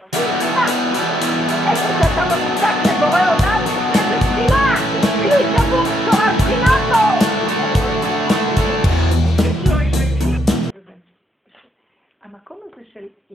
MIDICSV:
0, 0, Header, 1, 4, 480
1, 0, Start_track
1, 0, Tempo, 544465
1, 120, Time_signature, 4, 2, 24, 8
1, 9437, End_track
2, 0, Start_track
2, 0, Title_t, "Overdriven electric guitar"
2, 0, Program_c, 0, 29
2, 116, Note_on_c, 0, 40, 76
2, 122, Note_on_c, 0, 47, 72
2, 128, Note_on_c, 0, 52, 72
2, 129, Note_on_c, 0, 55, 81
2, 136, Note_on_c, 0, 59, 84
2, 139, Note_on_c, 0, 64, 78
2, 343, Note_off_c, 0, 40, 0
2, 350, Note_off_c, 0, 47, 0
2, 351, Note_off_c, 0, 52, 0
2, 353, Note_on_c, 0, 40, 71
2, 355, Note_off_c, 0, 55, 0
2, 360, Note_on_c, 0, 47, 69
2, 362, Note_on_c, 0, 52, 64
2, 366, Note_on_c, 0, 55, 67
2, 367, Note_off_c, 0, 64, 0
2, 369, Note_off_c, 0, 59, 0
2, 373, Note_on_c, 0, 59, 75
2, 377, Note_on_c, 0, 64, 73
2, 582, Note_off_c, 0, 40, 0
2, 586, Note_off_c, 0, 47, 0
2, 590, Note_off_c, 0, 52, 0
2, 592, Note_off_c, 0, 55, 0
2, 593, Note_on_c, 0, 40, 79
2, 596, Note_on_c, 0, 47, 73
2, 600, Note_on_c, 0, 52, 77
2, 603, Note_on_c, 0, 55, 72
2, 605, Note_off_c, 0, 64, 0
2, 610, Note_off_c, 0, 59, 0
2, 613, Note_on_c, 0, 59, 82
2, 615, Note_on_c, 0, 64, 83
2, 823, Note_off_c, 0, 40, 0
2, 828, Note_off_c, 0, 47, 0
2, 832, Note_off_c, 0, 52, 0
2, 834, Note_on_c, 0, 40, 67
2, 837, Note_off_c, 0, 55, 0
2, 839, Note_on_c, 0, 47, 66
2, 843, Note_on_c, 0, 52, 73
2, 844, Note_off_c, 0, 64, 0
2, 847, Note_off_c, 0, 59, 0
2, 847, Note_on_c, 0, 55, 71
2, 851, Note_on_c, 0, 59, 67
2, 855, Note_on_c, 0, 64, 75
2, 1050, Note_off_c, 0, 40, 0
2, 1058, Note_off_c, 0, 47, 0
2, 1061, Note_off_c, 0, 52, 0
2, 1061, Note_on_c, 0, 40, 71
2, 1065, Note_off_c, 0, 55, 0
2, 1068, Note_on_c, 0, 47, 73
2, 1071, Note_on_c, 0, 52, 79
2, 1075, Note_off_c, 0, 64, 0
2, 1076, Note_on_c, 0, 55, 82
2, 1080, Note_off_c, 0, 59, 0
2, 1083, Note_on_c, 0, 59, 83
2, 1086, Note_on_c, 0, 64, 80
2, 1283, Note_off_c, 0, 40, 0
2, 1294, Note_on_c, 0, 40, 62
2, 1295, Note_off_c, 0, 47, 0
2, 1295, Note_off_c, 0, 52, 0
2, 1304, Note_off_c, 0, 55, 0
2, 1306, Note_on_c, 0, 47, 69
2, 1306, Note_on_c, 0, 52, 68
2, 1309, Note_off_c, 0, 64, 0
2, 1313, Note_off_c, 0, 59, 0
2, 1314, Note_on_c, 0, 55, 67
2, 1316, Note_on_c, 0, 59, 70
2, 1319, Note_on_c, 0, 64, 72
2, 1529, Note_off_c, 0, 40, 0
2, 1539, Note_off_c, 0, 47, 0
2, 1540, Note_on_c, 0, 40, 66
2, 1544, Note_off_c, 0, 52, 0
2, 1544, Note_off_c, 0, 55, 0
2, 1550, Note_on_c, 0, 47, 66
2, 1554, Note_off_c, 0, 64, 0
2, 1555, Note_on_c, 0, 52, 74
2, 1555, Note_on_c, 0, 55, 77
2, 1556, Note_off_c, 0, 59, 0
2, 1559, Note_on_c, 0, 59, 78
2, 1565, Note_on_c, 0, 64, 77
2, 1775, Note_off_c, 0, 47, 0
2, 1776, Note_off_c, 0, 40, 0
2, 1783, Note_off_c, 0, 52, 0
2, 1783, Note_off_c, 0, 55, 0
2, 1786, Note_on_c, 0, 47, 62
2, 1788, Note_off_c, 0, 64, 0
2, 1790, Note_on_c, 0, 54, 74
2, 1799, Note_off_c, 0, 59, 0
2, 1799, Note_on_c, 0, 59, 64
2, 1804, Note_on_c, 0, 62, 69
2, 1806, Note_on_c, 0, 66, 73
2, 2013, Note_off_c, 0, 47, 0
2, 2018, Note_off_c, 0, 54, 0
2, 2024, Note_on_c, 0, 47, 75
2, 2026, Note_off_c, 0, 62, 0
2, 2028, Note_on_c, 0, 54, 77
2, 2030, Note_off_c, 0, 59, 0
2, 2030, Note_off_c, 0, 66, 0
2, 2034, Note_on_c, 0, 59, 78
2, 2036, Note_on_c, 0, 62, 78
2, 2040, Note_on_c, 0, 66, 86
2, 2262, Note_off_c, 0, 47, 0
2, 2265, Note_off_c, 0, 54, 0
2, 2272, Note_on_c, 0, 47, 69
2, 2275, Note_off_c, 0, 62, 0
2, 2275, Note_on_c, 0, 54, 64
2, 2277, Note_off_c, 0, 59, 0
2, 2280, Note_on_c, 0, 59, 69
2, 2285, Note_off_c, 0, 66, 0
2, 2286, Note_on_c, 0, 62, 78
2, 2295, Note_on_c, 0, 66, 73
2, 2502, Note_off_c, 0, 47, 0
2, 2505, Note_off_c, 0, 54, 0
2, 2512, Note_on_c, 0, 47, 75
2, 2515, Note_on_c, 0, 54, 85
2, 2518, Note_off_c, 0, 62, 0
2, 2520, Note_off_c, 0, 59, 0
2, 2523, Note_off_c, 0, 66, 0
2, 2523, Note_on_c, 0, 59, 81
2, 2528, Note_on_c, 0, 62, 94
2, 2533, Note_on_c, 0, 66, 85
2, 2739, Note_off_c, 0, 47, 0
2, 2740, Note_off_c, 0, 54, 0
2, 2749, Note_on_c, 0, 47, 68
2, 2751, Note_off_c, 0, 59, 0
2, 2751, Note_on_c, 0, 54, 65
2, 2752, Note_off_c, 0, 62, 0
2, 2754, Note_off_c, 0, 66, 0
2, 2755, Note_on_c, 0, 59, 70
2, 2763, Note_on_c, 0, 62, 73
2, 2765, Note_on_c, 0, 66, 75
2, 2976, Note_off_c, 0, 47, 0
2, 2987, Note_on_c, 0, 47, 83
2, 2988, Note_off_c, 0, 54, 0
2, 2990, Note_off_c, 0, 59, 0
2, 2992, Note_off_c, 0, 62, 0
2, 2999, Note_off_c, 0, 66, 0
2, 2999, Note_on_c, 0, 54, 87
2, 3001, Note_on_c, 0, 59, 83
2, 3002, Note_on_c, 0, 62, 79
2, 3010, Note_on_c, 0, 66, 81
2, 3214, Note_off_c, 0, 47, 0
2, 3222, Note_off_c, 0, 54, 0
2, 3225, Note_on_c, 0, 47, 68
2, 3228, Note_off_c, 0, 59, 0
2, 3231, Note_off_c, 0, 62, 0
2, 3232, Note_on_c, 0, 54, 61
2, 3238, Note_on_c, 0, 59, 71
2, 3239, Note_off_c, 0, 66, 0
2, 3242, Note_on_c, 0, 62, 72
2, 3250, Note_on_c, 0, 66, 71
2, 3453, Note_off_c, 0, 47, 0
2, 3459, Note_off_c, 0, 59, 0
2, 3460, Note_off_c, 0, 54, 0
2, 3463, Note_on_c, 0, 47, 71
2, 3465, Note_off_c, 0, 62, 0
2, 3469, Note_on_c, 0, 59, 72
2, 3470, Note_off_c, 0, 66, 0
2, 3471, Note_on_c, 0, 54, 73
2, 3476, Note_on_c, 0, 62, 80
2, 3481, Note_on_c, 0, 66, 75
2, 3693, Note_off_c, 0, 47, 0
2, 3703, Note_off_c, 0, 54, 0
2, 3704, Note_on_c, 0, 47, 62
2, 3707, Note_off_c, 0, 59, 0
2, 3707, Note_off_c, 0, 62, 0
2, 3714, Note_on_c, 0, 54, 61
2, 3717, Note_off_c, 0, 66, 0
2, 3718, Note_on_c, 0, 59, 66
2, 3718, Note_on_c, 0, 62, 65
2, 3727, Note_on_c, 0, 66, 69
2, 3938, Note_off_c, 0, 47, 0
2, 3943, Note_off_c, 0, 54, 0
2, 3945, Note_off_c, 0, 59, 0
2, 3945, Note_off_c, 0, 62, 0
2, 3947, Note_on_c, 0, 45, 78
2, 3949, Note_off_c, 0, 66, 0
2, 3952, Note_on_c, 0, 52, 76
2, 3955, Note_on_c, 0, 57, 77
2, 3962, Note_on_c, 0, 61, 91
2, 3966, Note_on_c, 0, 64, 85
2, 4173, Note_off_c, 0, 45, 0
2, 4177, Note_off_c, 0, 52, 0
2, 4183, Note_on_c, 0, 45, 63
2, 4187, Note_off_c, 0, 61, 0
2, 4188, Note_on_c, 0, 52, 76
2, 4194, Note_off_c, 0, 57, 0
2, 4195, Note_off_c, 0, 64, 0
2, 4198, Note_on_c, 0, 57, 69
2, 4198, Note_on_c, 0, 61, 76
2, 4205, Note_on_c, 0, 64, 77
2, 4419, Note_off_c, 0, 45, 0
2, 4429, Note_off_c, 0, 52, 0
2, 4430, Note_on_c, 0, 45, 73
2, 4436, Note_off_c, 0, 61, 0
2, 4438, Note_off_c, 0, 57, 0
2, 4440, Note_off_c, 0, 64, 0
2, 4440, Note_on_c, 0, 52, 74
2, 4441, Note_on_c, 0, 57, 83
2, 4446, Note_on_c, 0, 61, 91
2, 4450, Note_on_c, 0, 64, 95
2, 4666, Note_off_c, 0, 45, 0
2, 4671, Note_off_c, 0, 52, 0
2, 4677, Note_on_c, 0, 45, 69
2, 4679, Note_off_c, 0, 61, 0
2, 4681, Note_on_c, 0, 52, 69
2, 4682, Note_off_c, 0, 57, 0
2, 4683, Note_off_c, 0, 64, 0
2, 4686, Note_on_c, 0, 57, 75
2, 4689, Note_on_c, 0, 61, 77
2, 4693, Note_on_c, 0, 64, 78
2, 4902, Note_off_c, 0, 45, 0
2, 4910, Note_off_c, 0, 52, 0
2, 4911, Note_off_c, 0, 57, 0
2, 4913, Note_on_c, 0, 45, 71
2, 4920, Note_off_c, 0, 61, 0
2, 4920, Note_on_c, 0, 52, 74
2, 4921, Note_off_c, 0, 64, 0
2, 4922, Note_on_c, 0, 57, 81
2, 4931, Note_on_c, 0, 61, 81
2, 4931, Note_on_c, 0, 64, 88
2, 5152, Note_off_c, 0, 45, 0
2, 5156, Note_off_c, 0, 52, 0
2, 5162, Note_on_c, 0, 45, 66
2, 5163, Note_off_c, 0, 57, 0
2, 5166, Note_off_c, 0, 61, 0
2, 5167, Note_on_c, 0, 52, 72
2, 5172, Note_off_c, 0, 64, 0
2, 5173, Note_on_c, 0, 57, 77
2, 5177, Note_on_c, 0, 61, 72
2, 5182, Note_on_c, 0, 64, 82
2, 5389, Note_off_c, 0, 45, 0
2, 5396, Note_off_c, 0, 52, 0
2, 5400, Note_on_c, 0, 45, 69
2, 5402, Note_off_c, 0, 57, 0
2, 5406, Note_on_c, 0, 52, 72
2, 5408, Note_off_c, 0, 61, 0
2, 5408, Note_off_c, 0, 64, 0
2, 5412, Note_on_c, 0, 57, 86
2, 5418, Note_on_c, 0, 64, 88
2, 5419, Note_on_c, 0, 61, 76
2, 5625, Note_off_c, 0, 45, 0
2, 5634, Note_off_c, 0, 52, 0
2, 5636, Note_on_c, 0, 45, 60
2, 5638, Note_off_c, 0, 57, 0
2, 5641, Note_off_c, 0, 61, 0
2, 5645, Note_on_c, 0, 52, 65
2, 5648, Note_on_c, 0, 57, 60
2, 5650, Note_off_c, 0, 64, 0
2, 5651, Note_on_c, 0, 61, 69
2, 5661, Note_on_c, 0, 64, 61
2, 5863, Note_off_c, 0, 45, 0
2, 5868, Note_off_c, 0, 52, 0
2, 5870, Note_off_c, 0, 57, 0
2, 5871, Note_off_c, 0, 61, 0
2, 5876, Note_off_c, 0, 64, 0
2, 5877, Note_on_c, 0, 50, 71
2, 5885, Note_on_c, 0, 57, 71
2, 5888, Note_on_c, 0, 62, 82
2, 5891, Note_on_c, 0, 66, 82
2, 6100, Note_off_c, 0, 50, 0
2, 6107, Note_off_c, 0, 57, 0
2, 6110, Note_off_c, 0, 62, 0
2, 6111, Note_on_c, 0, 50, 68
2, 6115, Note_off_c, 0, 66, 0
2, 6118, Note_on_c, 0, 57, 75
2, 6120, Note_on_c, 0, 62, 73
2, 6126, Note_on_c, 0, 66, 75
2, 6340, Note_off_c, 0, 50, 0
2, 6348, Note_off_c, 0, 57, 0
2, 6351, Note_off_c, 0, 62, 0
2, 6351, Note_on_c, 0, 50, 76
2, 6359, Note_off_c, 0, 66, 0
2, 6359, Note_on_c, 0, 57, 81
2, 6362, Note_on_c, 0, 62, 83
2, 6370, Note_on_c, 0, 66, 95
2, 6578, Note_off_c, 0, 50, 0
2, 6584, Note_off_c, 0, 57, 0
2, 6587, Note_off_c, 0, 62, 0
2, 6589, Note_on_c, 0, 50, 70
2, 6593, Note_off_c, 0, 66, 0
2, 6595, Note_on_c, 0, 57, 75
2, 6597, Note_on_c, 0, 62, 80
2, 6604, Note_on_c, 0, 66, 84
2, 6816, Note_off_c, 0, 50, 0
2, 6819, Note_off_c, 0, 57, 0
2, 6826, Note_off_c, 0, 62, 0
2, 6826, Note_on_c, 0, 50, 72
2, 6827, Note_off_c, 0, 66, 0
2, 6830, Note_on_c, 0, 57, 83
2, 6836, Note_on_c, 0, 62, 81
2, 6837, Note_on_c, 0, 66, 81
2, 7066, Note_off_c, 0, 50, 0
2, 7071, Note_off_c, 0, 57, 0
2, 7072, Note_off_c, 0, 62, 0
2, 7077, Note_on_c, 0, 50, 63
2, 7079, Note_off_c, 0, 66, 0
2, 7081, Note_on_c, 0, 57, 71
2, 7083, Note_on_c, 0, 62, 70
2, 7089, Note_on_c, 0, 66, 76
2, 7302, Note_off_c, 0, 50, 0
2, 7307, Note_off_c, 0, 57, 0
2, 7312, Note_on_c, 0, 50, 73
2, 7318, Note_on_c, 0, 57, 76
2, 7319, Note_off_c, 0, 62, 0
2, 7320, Note_off_c, 0, 66, 0
2, 7329, Note_on_c, 0, 62, 84
2, 7331, Note_on_c, 0, 66, 78
2, 7546, Note_off_c, 0, 50, 0
2, 7550, Note_off_c, 0, 57, 0
2, 7556, Note_off_c, 0, 62, 0
2, 7557, Note_on_c, 0, 50, 58
2, 7561, Note_on_c, 0, 57, 65
2, 7563, Note_off_c, 0, 66, 0
2, 7567, Note_on_c, 0, 62, 59
2, 7573, Note_on_c, 0, 66, 60
2, 7783, Note_off_c, 0, 50, 0
2, 7785, Note_off_c, 0, 57, 0
2, 7788, Note_off_c, 0, 62, 0
2, 7792, Note_off_c, 0, 66, 0
2, 7796, Note_on_c, 0, 40, 71
2, 7801, Note_on_c, 0, 47, 77
2, 7806, Note_on_c, 0, 52, 79
2, 8023, Note_off_c, 0, 40, 0
2, 8025, Note_off_c, 0, 47, 0
2, 8028, Note_off_c, 0, 52, 0
2, 8033, Note_on_c, 0, 40, 57
2, 8039, Note_on_c, 0, 47, 66
2, 8252, Note_off_c, 0, 40, 0
2, 8255, Note_off_c, 0, 47, 0
2, 8271, Note_on_c, 0, 40, 57
2, 8275, Note_on_c, 0, 47, 65
2, 8490, Note_off_c, 0, 40, 0
2, 8493, Note_off_c, 0, 47, 0
2, 8512, Note_on_c, 0, 40, 52
2, 8518, Note_on_c, 0, 47, 60
2, 8731, Note_off_c, 0, 40, 0
2, 8734, Note_off_c, 0, 47, 0
2, 8755, Note_on_c, 0, 40, 62
2, 8757, Note_on_c, 0, 47, 67
2, 8972, Note_off_c, 0, 40, 0
2, 8973, Note_off_c, 0, 47, 0
2, 8998, Note_on_c, 0, 40, 57
2, 9004, Note_on_c, 0, 47, 61
2, 9214, Note_off_c, 0, 40, 0
2, 9217, Note_off_c, 0, 47, 0
2, 9252, Note_on_c, 0, 40, 54
2, 9255, Note_on_c, 0, 47, 66
2, 9437, Note_off_c, 0, 40, 0
2, 9437, Note_off_c, 0, 47, 0
2, 9437, End_track
3, 0, Start_track
3, 0, Title_t, "Picked electric bass"
3, 0, Program_c, 1, 34
3, 7795, Note_on_c, 1, 40, 76
3, 8360, Note_off_c, 1, 40, 0
3, 8511, Note_on_c, 1, 37, 74
3, 9266, Note_off_c, 1, 37, 0
3, 9437, End_track
4, 0, Start_track
4, 0, Title_t, "Drums"
4, 113, Note_on_c, 9, 42, 66
4, 201, Note_off_c, 9, 42, 0
4, 356, Note_on_c, 9, 42, 49
4, 444, Note_off_c, 9, 42, 0
4, 595, Note_on_c, 9, 42, 70
4, 683, Note_off_c, 9, 42, 0
4, 832, Note_on_c, 9, 42, 47
4, 920, Note_off_c, 9, 42, 0
4, 1072, Note_on_c, 9, 42, 72
4, 1160, Note_off_c, 9, 42, 0
4, 1311, Note_on_c, 9, 42, 45
4, 1399, Note_off_c, 9, 42, 0
4, 1547, Note_on_c, 9, 42, 67
4, 1635, Note_off_c, 9, 42, 0
4, 1790, Note_on_c, 9, 36, 80
4, 1790, Note_on_c, 9, 42, 52
4, 1878, Note_off_c, 9, 42, 0
4, 1879, Note_off_c, 9, 36, 0
4, 2026, Note_on_c, 9, 42, 66
4, 2114, Note_off_c, 9, 42, 0
4, 2263, Note_on_c, 9, 42, 51
4, 2351, Note_off_c, 9, 42, 0
4, 2508, Note_on_c, 9, 42, 66
4, 2512, Note_on_c, 9, 38, 91
4, 2596, Note_off_c, 9, 42, 0
4, 2600, Note_off_c, 9, 38, 0
4, 2749, Note_on_c, 9, 42, 43
4, 2837, Note_off_c, 9, 42, 0
4, 2989, Note_on_c, 9, 42, 65
4, 2992, Note_on_c, 9, 36, 89
4, 3077, Note_off_c, 9, 42, 0
4, 3080, Note_off_c, 9, 36, 0
4, 3229, Note_on_c, 9, 42, 44
4, 3317, Note_off_c, 9, 42, 0
4, 3475, Note_on_c, 9, 42, 68
4, 3480, Note_on_c, 9, 38, 91
4, 3563, Note_off_c, 9, 42, 0
4, 3568, Note_off_c, 9, 38, 0
4, 3715, Note_on_c, 9, 36, 73
4, 3715, Note_on_c, 9, 42, 48
4, 3803, Note_off_c, 9, 36, 0
4, 3803, Note_off_c, 9, 42, 0
4, 3953, Note_on_c, 9, 42, 64
4, 3955, Note_on_c, 9, 36, 92
4, 4041, Note_off_c, 9, 42, 0
4, 4043, Note_off_c, 9, 36, 0
4, 4195, Note_on_c, 9, 42, 45
4, 4283, Note_off_c, 9, 42, 0
4, 4431, Note_on_c, 9, 42, 69
4, 4436, Note_on_c, 9, 38, 93
4, 4519, Note_off_c, 9, 42, 0
4, 4524, Note_off_c, 9, 38, 0
4, 4680, Note_on_c, 9, 42, 51
4, 4768, Note_off_c, 9, 42, 0
4, 4919, Note_on_c, 9, 36, 92
4, 4921, Note_on_c, 9, 42, 75
4, 5007, Note_off_c, 9, 36, 0
4, 5009, Note_off_c, 9, 42, 0
4, 5159, Note_on_c, 9, 42, 49
4, 5247, Note_off_c, 9, 42, 0
4, 5396, Note_on_c, 9, 42, 71
4, 5400, Note_on_c, 9, 38, 92
4, 5484, Note_off_c, 9, 42, 0
4, 5488, Note_off_c, 9, 38, 0
4, 5637, Note_on_c, 9, 36, 73
4, 5637, Note_on_c, 9, 42, 52
4, 5725, Note_off_c, 9, 36, 0
4, 5725, Note_off_c, 9, 42, 0
4, 5874, Note_on_c, 9, 42, 70
4, 5877, Note_on_c, 9, 36, 88
4, 5962, Note_off_c, 9, 42, 0
4, 5965, Note_off_c, 9, 36, 0
4, 6117, Note_on_c, 9, 42, 50
4, 6205, Note_off_c, 9, 42, 0
4, 6352, Note_on_c, 9, 42, 74
4, 6357, Note_on_c, 9, 38, 96
4, 6440, Note_off_c, 9, 42, 0
4, 6445, Note_off_c, 9, 38, 0
4, 6599, Note_on_c, 9, 42, 48
4, 6687, Note_off_c, 9, 42, 0
4, 6833, Note_on_c, 9, 42, 70
4, 6834, Note_on_c, 9, 36, 95
4, 6921, Note_off_c, 9, 42, 0
4, 6922, Note_off_c, 9, 36, 0
4, 7072, Note_on_c, 9, 42, 44
4, 7161, Note_off_c, 9, 42, 0
4, 7313, Note_on_c, 9, 42, 64
4, 7318, Note_on_c, 9, 38, 92
4, 7401, Note_off_c, 9, 42, 0
4, 7406, Note_off_c, 9, 38, 0
4, 7552, Note_on_c, 9, 42, 49
4, 7554, Note_on_c, 9, 36, 70
4, 7640, Note_off_c, 9, 42, 0
4, 7642, Note_off_c, 9, 36, 0
4, 7794, Note_on_c, 9, 49, 74
4, 7795, Note_on_c, 9, 36, 86
4, 7883, Note_off_c, 9, 36, 0
4, 7883, Note_off_c, 9, 49, 0
4, 8034, Note_on_c, 9, 42, 52
4, 8123, Note_off_c, 9, 42, 0
4, 8158, Note_on_c, 9, 38, 25
4, 8246, Note_off_c, 9, 38, 0
4, 8272, Note_on_c, 9, 42, 67
4, 8276, Note_on_c, 9, 38, 94
4, 8360, Note_off_c, 9, 42, 0
4, 8364, Note_off_c, 9, 38, 0
4, 8516, Note_on_c, 9, 36, 64
4, 8518, Note_on_c, 9, 42, 52
4, 8604, Note_off_c, 9, 36, 0
4, 8606, Note_off_c, 9, 42, 0
4, 8758, Note_on_c, 9, 42, 75
4, 8846, Note_off_c, 9, 42, 0
4, 8997, Note_on_c, 9, 42, 48
4, 9085, Note_off_c, 9, 42, 0
4, 9233, Note_on_c, 9, 42, 75
4, 9237, Note_on_c, 9, 38, 93
4, 9321, Note_off_c, 9, 42, 0
4, 9326, Note_off_c, 9, 38, 0
4, 9363, Note_on_c, 9, 38, 28
4, 9437, Note_off_c, 9, 38, 0
4, 9437, End_track
0, 0, End_of_file